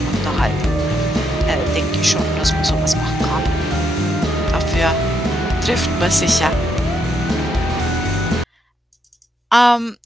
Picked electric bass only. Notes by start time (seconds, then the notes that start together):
0.13 G1
0.38 G1
0.64 D#2
0.91 A#1
1.15 C2
1.41 D#2
1.67 D#2
1.93 G2
2.18 D#2
2.44 D#2
2.70 D#2
2.95 A#1
3.20 C2
3.45 D#2
3.72 D#2
3.98 G2
4.23 D#2
4.48 D#2
4.74 E1
4.99 B1
5.24 D2
5.50 E1
5.74 E1
6.00 G1
6.27 E1
6.52 E1
6.78 E1
7.03 B1
7.29 D2
7.54 E1
7.80 E1
8.05 G1
8.31 E1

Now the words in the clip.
unterhalten. Äh, denke ich schon, dass man sowas machen kann. Dafür trifft man sich ja. Ähm,